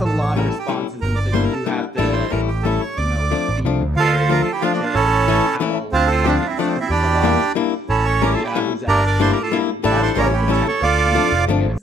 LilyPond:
<<
  \new Staff \with { instrumentName = "Bandoneon" } { \time 3/4 \key d \minor \tempo 4 = 184 << { a'8 cis''8 \tuplet 3/2 { bes'8 a'8 g'8 } r4 | bes'8 d''8 \tuplet 3/2 { c''8 bes'8 a'8 } r4 | a'8 c''8 bes'8 g'8 a'8 cis''8 | d''2 r4 |
a'8 c''8 \tuplet 3/2 { bes'8 a'8 g'8 f'8 d'8 f'8 } | a'2 r4 | f'8 a'8 \tuplet 3/2 { g'8 f'8 e'8 d'8 c'8 e'8 } | g'2 r4 |
a'8 cis''8 \tuplet 3/2 { bes'8 a'8 g'8 } r4 | bes'8 d''8 \tuplet 3/2 { c''8 bes'8 a'8 } r4 | a'8 c''8 bes'8 g'8 a'8 cis''8 | d''2 r4 | } \\ { r2. | r2. | r2. | r2. |
f'4. r4. | cis'2 r4 | c'4. r4. | d'2 r4 |
cis'4. r4. | d'4. r4. | d'4 cis'4. r8 | f'2 r4 | } >> }
  \new Staff \with { instrumentName = "Clarinet" } { \time 3/4 \key d \minor r2. | r2. | r2. | r2. |
f'8 a'8 \tuplet 3/2 { f'8 f'8 e'8 d'8 bes8 d'8 } | e'2 r4 | d'8 f'8 \tuplet 3/2 { d'8 d'8 c'8 a8 a8 c'8 } | e'2 r4 |
e'8 a'8 \tuplet 3/2 { g'8 f'8 e'8 } r4 | g'8 bes'8 \tuplet 3/2 { g'8 g'8 f'8 } r4 | e'8 a'8 g'8 e'8 e'8 a'8 | a'2 r4 | }
  \new Staff \with { instrumentName = "Hollow-body jazz guitar" } { \time 3/4 \key d \minor r4 <g a cis' e'>8 r8 <g a cis' e'>8 r8 | r4 <g bes d' e'>8 r8 <g bes d' e'>8 r8 | <g a d' e'>4 <g a cis' e'>8 r8 <g a cis' e'>8 r8 | r4 <f a c' d'>8 r8 <f a c' d'>8 r8 |
r4 <f a d' f'>8 r8 <f a d' f'>8 r8 | r4 <e a cis' e'>8 r8 <e a cis' e'>8 r8 | r4 <f a c' d'>8 r8 <f a c' d'>8 r8 | r4 <g bes d' e'>8 r8 <g bes d' e'>8 r8 |
r4 <g a cis' e'>8 r8 <g a cis' e'>8 r8 | r4 <g bes d' e'>8 r8 <g bes d' e'>8 r8 | <g a d' e'>4 <g a cis' e'>8 r8 <g a cis' e'>8 r8 | r4 <f a c' d'>8 r8 <f a c' d'>8 r8 | }
  \new Staff \with { instrumentName = "Picked electric bass" } { \clef bass \time 3/4 \key d \minor a,,2 r4 | g,,2 r4 | a,,4 a,,2 | d,4. a,,8 c,8 d,8 |
d,2 r4 | a,,2 r4 | d,2 r4 | e,2 r4 |
a,,2 r4 | g,,2 r4 | a,,4 a,,2 | d,4. f,,8 g,,8 a,,8 | }
>>